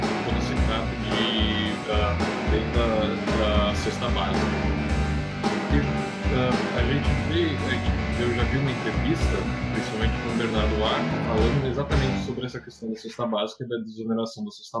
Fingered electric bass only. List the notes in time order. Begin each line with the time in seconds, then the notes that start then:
Already playing: A1
0.30 B1
0.85 B1
1.39 F#2
1.93 E2
2.47 D2
2.74 G1
3.02 G2
3.30 C#2
3.55 G2
3.68 E1
3.82 G1
4.23 D2
4.90 D2
5.18 G1
5.70 D2
6.24 G1
6.78 F#1
7.05 F#1
7.32 F#2
7.59 F#1
7.86 F#2
7.99 C#2
8.12 F#1
8.53 A1
8.94 B1
9.47 B1
10.03 B1
10.29 A1
10.56 C#2
11.11 A1
11.38 G1
11.92 G1